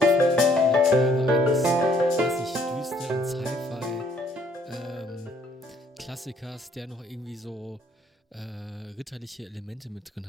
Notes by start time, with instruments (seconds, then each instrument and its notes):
Already playing: kora F3 D4 G4
0.02 kora F4, balafon D5
0.20 balafon C5, shaker
0.30 shaker
0.38 kora C4, balafon D5, shaker
0.56 balafon E5
0.74 kora A4, balafon D5
0.84 balafon D5, shaker
0.92 kora C3, balafon C5
1.28 kora D4 E4, balafon A#4
1.46 balafon A4, shaker
1.64 kora F3, shaker
1.79 balafon C5 D5
1.83 kora G4
1.92 shaker
2.00 balafon C5
2.11 shaker
2.18 kora F4, balafon A4
2.37 shaker
2.46 shaker
2.55 kora C4, shaker
2.91 kora A4
3.00 shaker
3.10 kora C3
3.46 kora D4 E4, shaker
3.64 shaker
3.82 kora F3, balafon F4, shaker
4.00 balafon G4, kora G4
4.09 shaker
4.18 balafon D5
4.27 shaker
4.36 kora F4
4.54 balafon C5, shaker
4.63 shaker
4.72 kora C4, balafon C5, shaker
4.85 balafon C5
4.96 balafon C5
5.08 balafon A#4
5.17 shaker
5.26 kora C3, balafon A4
5.44 balafon G4
5.63 kora D4 E4, shaker
5.81 shaker
5.98 kora F3, balafon A4, shaker
6.17 kora G4
6.26 shaker
6.35 shaker
6.44 shaker
6.53 kora F4, shaker
6.89 kora C4, shaker
7.26 kora A4, shaker
7.34 shaker
7.43 kora C3
7.62 shaker
7.79 kora D4 E4, shaker
7.89 shaker